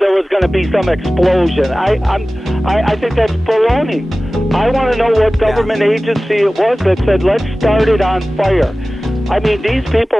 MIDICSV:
0, 0, Header, 1, 4, 480
1, 0, Start_track
1, 0, Key_signature, 4, "minor"
1, 0, Tempo, 821918
1, 241, Time_signature, 4, 2, 24, 8
1, 5855, End_track
2, 0, Start_track
2, 0, Title_t, "FM electric piano"
2, 0, Program_c, 0, 5
2, 237, Note_on_c, 0, 52, 81
2, 238, Note_on_c, 0, 56, 72
2, 240, Note_on_c, 0, 59, 70
2, 243, Note_on_c, 0, 63, 73
2, 244, Note_on_c, 0, 66, 86
2, 358, Control_c, 0, 64, 127
2, 579, Note_off_c, 0, 52, 0
2, 579, Note_off_c, 0, 56, 0
2, 580, Note_off_c, 0, 59, 0
2, 582, Note_off_c, 0, 63, 0
2, 582, Note_off_c, 0, 66, 0
2, 608, Note_on_c, 0, 52, 98
2, 610, Note_on_c, 0, 56, 87
2, 612, Note_on_c, 0, 59, 89
2, 614, Note_on_c, 0, 63, 86
2, 616, Note_on_c, 0, 66, 103
2, 742, Note_off_c, 0, 52, 0
2, 742, Note_off_c, 0, 56, 0
2, 743, Note_off_c, 0, 59, 0
2, 744, Note_off_c, 0, 63, 0
2, 745, Note_off_c, 0, 66, 0
2, 1431, Note_on_c, 0, 52, 69
2, 1437, Note_on_c, 0, 56, 63
2, 1440, Note_on_c, 0, 59, 64
2, 1445, Note_on_c, 0, 63, 65
2, 1449, Note_on_c, 0, 66, 76
2, 2130, Note_off_c, 0, 52, 0
2, 2133, Note_off_c, 0, 56, 0
2, 2135, Note_off_c, 0, 59, 0
2, 2137, Note_off_c, 0, 63, 0
2, 2139, Note_off_c, 0, 66, 0
2, 2157, Note_on_c, 0, 52, 79
2, 2159, Note_on_c, 0, 57, 71
2, 2161, Note_on_c, 0, 59, 73
2, 2162, Note_on_c, 0, 61, 70
2, 2164, Note_on_c, 0, 68, 87
2, 2169, Control_c, 0, 64, 0
2, 2261, Control_c, 0, 64, 127
2, 2499, Note_off_c, 0, 52, 0
2, 2500, Note_off_c, 0, 57, 0
2, 2501, Note_off_c, 0, 59, 0
2, 2502, Note_off_c, 0, 61, 0
2, 2502, Note_off_c, 0, 68, 0
2, 2529, Note_on_c, 0, 52, 97
2, 2532, Note_on_c, 0, 57, 89
2, 2535, Note_on_c, 0, 59, 92
2, 2535, Note_on_c, 0, 61, 88
2, 2538, Note_on_c, 0, 68, 104
2, 2662, Note_off_c, 0, 52, 0
2, 2664, Note_off_c, 0, 57, 0
2, 2665, Note_off_c, 0, 59, 0
2, 2665, Note_off_c, 0, 61, 0
2, 2667, Note_off_c, 0, 68, 0
2, 3353, Note_on_c, 0, 52, 71
2, 3358, Note_on_c, 0, 57, 66
2, 3362, Note_on_c, 0, 59, 64
2, 3367, Note_on_c, 0, 61, 64
2, 3370, Note_on_c, 0, 68, 77
2, 4051, Note_off_c, 0, 52, 0
2, 4054, Note_off_c, 0, 57, 0
2, 4056, Note_off_c, 0, 59, 0
2, 4058, Note_off_c, 0, 61, 0
2, 4060, Note_off_c, 0, 68, 0
2, 4075, Note_on_c, 0, 51, 79
2, 4078, Note_on_c, 0, 57, 72
2, 4079, Note_on_c, 0, 59, 74
2, 4083, Note_on_c, 0, 61, 75
2, 4084, Note_on_c, 0, 66, 87
2, 4089, Control_c, 0, 64, 0
2, 4206, Control_c, 0, 64, 127
2, 4418, Note_off_c, 0, 51, 0
2, 4419, Note_off_c, 0, 57, 0
2, 4420, Note_off_c, 0, 59, 0
2, 4422, Note_off_c, 0, 61, 0
2, 4422, Note_off_c, 0, 66, 0
2, 4447, Note_on_c, 0, 51, 97
2, 4450, Note_on_c, 0, 57, 88
2, 4450, Note_on_c, 0, 59, 88
2, 4452, Note_on_c, 0, 61, 87
2, 4455, Note_on_c, 0, 66, 105
2, 4581, Note_off_c, 0, 51, 0
2, 4582, Note_off_c, 0, 57, 0
2, 4583, Note_off_c, 0, 59, 0
2, 4583, Note_off_c, 0, 61, 0
2, 4585, Note_off_c, 0, 66, 0
2, 5270, Note_on_c, 0, 51, 67
2, 5274, Note_on_c, 0, 57, 64
2, 5279, Note_on_c, 0, 59, 67
2, 5283, Note_on_c, 0, 61, 65
2, 5287, Note_on_c, 0, 66, 77
2, 5855, Note_off_c, 0, 51, 0
2, 5855, Note_off_c, 0, 57, 0
2, 5855, Note_off_c, 0, 59, 0
2, 5855, Note_off_c, 0, 61, 0
2, 5855, Note_off_c, 0, 66, 0
2, 5855, End_track
3, 0, Start_track
3, 0, Title_t, "FM bass"
3, 0, Program_c, 1, 39
3, 245, Note_on_c, 1, 37, 102
3, 416, Note_off_c, 1, 37, 0
3, 480, Note_on_c, 1, 32, 81
3, 571, Note_off_c, 1, 32, 0
3, 613, Note_on_c, 1, 37, 89
3, 1028, Note_off_c, 1, 37, 0
3, 1092, Note_on_c, 1, 35, 98
3, 1387, Note_off_c, 1, 35, 0
3, 1443, Note_on_c, 1, 37, 75
3, 1748, Note_off_c, 1, 37, 0
3, 1813, Note_on_c, 1, 37, 99
3, 1888, Note_off_c, 1, 37, 0
3, 1922, Note_on_c, 1, 40, 90
3, 2012, Note_off_c, 1, 40, 0
3, 2402, Note_on_c, 1, 30, 85
3, 2492, Note_off_c, 1, 30, 0
3, 2533, Note_on_c, 1, 30, 84
3, 2948, Note_off_c, 1, 30, 0
3, 3013, Note_on_c, 1, 28, 98
3, 3308, Note_off_c, 1, 28, 0
3, 3974, Note_on_c, 1, 42, 102
3, 4048, Note_off_c, 1, 42, 0
3, 4087, Note_on_c, 1, 35, 103
3, 4257, Note_off_c, 1, 35, 0
3, 4322, Note_on_c, 1, 30, 81
3, 4412, Note_off_c, 1, 30, 0
3, 4453, Note_on_c, 1, 35, 87
3, 4868, Note_off_c, 1, 35, 0
3, 4935, Note_on_c, 1, 33, 98
3, 5229, Note_off_c, 1, 33, 0
3, 5283, Note_on_c, 1, 35, 74
3, 5588, Note_off_c, 1, 35, 0
3, 5655, Note_on_c, 1, 35, 98
3, 5729, Note_off_c, 1, 35, 0
3, 5761, Note_on_c, 1, 39, 93
3, 5852, Note_off_c, 1, 39, 0
3, 5855, End_track
4, 0, Start_track
4, 0, Title_t, "Drums"
4, 243, Note_on_c, 9, 42, 59
4, 245, Note_on_c, 9, 36, 100
4, 302, Note_off_c, 9, 42, 0
4, 303, Note_off_c, 9, 36, 0
4, 368, Note_on_c, 9, 42, 42
4, 427, Note_off_c, 9, 42, 0
4, 482, Note_on_c, 9, 42, 91
4, 540, Note_off_c, 9, 42, 0
4, 611, Note_on_c, 9, 42, 67
4, 669, Note_off_c, 9, 42, 0
4, 721, Note_on_c, 9, 38, 105
4, 724, Note_on_c, 9, 42, 64
4, 779, Note_off_c, 9, 38, 0
4, 783, Note_off_c, 9, 42, 0
4, 856, Note_on_c, 9, 42, 44
4, 914, Note_off_c, 9, 42, 0
4, 960, Note_on_c, 9, 42, 102
4, 1018, Note_off_c, 9, 42, 0
4, 1092, Note_on_c, 9, 42, 67
4, 1150, Note_off_c, 9, 42, 0
4, 1198, Note_on_c, 9, 36, 111
4, 1199, Note_on_c, 9, 38, 51
4, 1201, Note_on_c, 9, 42, 62
4, 1256, Note_off_c, 9, 36, 0
4, 1257, Note_off_c, 9, 38, 0
4, 1259, Note_off_c, 9, 42, 0
4, 1335, Note_on_c, 9, 42, 49
4, 1394, Note_off_c, 9, 42, 0
4, 1437, Note_on_c, 9, 42, 99
4, 1496, Note_off_c, 9, 42, 0
4, 1573, Note_on_c, 9, 42, 62
4, 1631, Note_off_c, 9, 42, 0
4, 1681, Note_on_c, 9, 42, 57
4, 1682, Note_on_c, 9, 38, 112
4, 1739, Note_off_c, 9, 42, 0
4, 1741, Note_off_c, 9, 38, 0
4, 1815, Note_on_c, 9, 42, 42
4, 1874, Note_off_c, 9, 42, 0
4, 1914, Note_on_c, 9, 42, 93
4, 1973, Note_off_c, 9, 42, 0
4, 2052, Note_on_c, 9, 42, 59
4, 2110, Note_off_c, 9, 42, 0
4, 2157, Note_on_c, 9, 36, 107
4, 2159, Note_on_c, 9, 42, 73
4, 2216, Note_off_c, 9, 36, 0
4, 2217, Note_off_c, 9, 42, 0
4, 2287, Note_on_c, 9, 42, 41
4, 2346, Note_off_c, 9, 42, 0
4, 2403, Note_on_c, 9, 42, 92
4, 2461, Note_off_c, 9, 42, 0
4, 2528, Note_on_c, 9, 42, 59
4, 2587, Note_off_c, 9, 42, 0
4, 2634, Note_on_c, 9, 38, 114
4, 2637, Note_on_c, 9, 42, 66
4, 2692, Note_off_c, 9, 38, 0
4, 2695, Note_off_c, 9, 42, 0
4, 2769, Note_on_c, 9, 42, 40
4, 2828, Note_off_c, 9, 42, 0
4, 2875, Note_on_c, 9, 42, 97
4, 2933, Note_off_c, 9, 42, 0
4, 3006, Note_on_c, 9, 42, 67
4, 3065, Note_off_c, 9, 42, 0
4, 3118, Note_on_c, 9, 36, 123
4, 3118, Note_on_c, 9, 42, 61
4, 3176, Note_off_c, 9, 42, 0
4, 3177, Note_off_c, 9, 36, 0
4, 3246, Note_on_c, 9, 42, 43
4, 3305, Note_off_c, 9, 42, 0
4, 3358, Note_on_c, 9, 42, 91
4, 3416, Note_off_c, 9, 42, 0
4, 3488, Note_on_c, 9, 42, 67
4, 3546, Note_off_c, 9, 42, 0
4, 3593, Note_on_c, 9, 42, 67
4, 3597, Note_on_c, 9, 38, 108
4, 3651, Note_off_c, 9, 42, 0
4, 3656, Note_off_c, 9, 38, 0
4, 3728, Note_on_c, 9, 42, 44
4, 3786, Note_off_c, 9, 42, 0
4, 3829, Note_on_c, 9, 42, 93
4, 3887, Note_off_c, 9, 42, 0
4, 3963, Note_on_c, 9, 42, 63
4, 4022, Note_off_c, 9, 42, 0
4, 4071, Note_on_c, 9, 42, 71
4, 4086, Note_on_c, 9, 36, 108
4, 4129, Note_off_c, 9, 42, 0
4, 4145, Note_off_c, 9, 36, 0
4, 4207, Note_on_c, 9, 42, 41
4, 4265, Note_off_c, 9, 42, 0
4, 4314, Note_on_c, 9, 42, 104
4, 4373, Note_off_c, 9, 42, 0
4, 4443, Note_on_c, 9, 42, 66
4, 4501, Note_off_c, 9, 42, 0
4, 4554, Note_on_c, 9, 38, 104
4, 4557, Note_on_c, 9, 42, 61
4, 4613, Note_off_c, 9, 38, 0
4, 4616, Note_off_c, 9, 42, 0
4, 4682, Note_on_c, 9, 42, 48
4, 4741, Note_off_c, 9, 42, 0
4, 4796, Note_on_c, 9, 42, 95
4, 4854, Note_off_c, 9, 42, 0
4, 4929, Note_on_c, 9, 42, 62
4, 4987, Note_off_c, 9, 42, 0
4, 5037, Note_on_c, 9, 38, 68
4, 5037, Note_on_c, 9, 42, 64
4, 5042, Note_on_c, 9, 36, 127
4, 5095, Note_off_c, 9, 42, 0
4, 5096, Note_off_c, 9, 38, 0
4, 5101, Note_off_c, 9, 36, 0
4, 5167, Note_on_c, 9, 42, 42
4, 5226, Note_off_c, 9, 42, 0
4, 5275, Note_on_c, 9, 42, 90
4, 5333, Note_off_c, 9, 42, 0
4, 5408, Note_on_c, 9, 42, 70
4, 5467, Note_off_c, 9, 42, 0
4, 5518, Note_on_c, 9, 38, 119
4, 5522, Note_on_c, 9, 42, 64
4, 5577, Note_off_c, 9, 38, 0
4, 5580, Note_off_c, 9, 42, 0
4, 5650, Note_on_c, 9, 42, 42
4, 5709, Note_off_c, 9, 42, 0
4, 5759, Note_on_c, 9, 42, 93
4, 5817, Note_off_c, 9, 42, 0
4, 5855, End_track
0, 0, End_of_file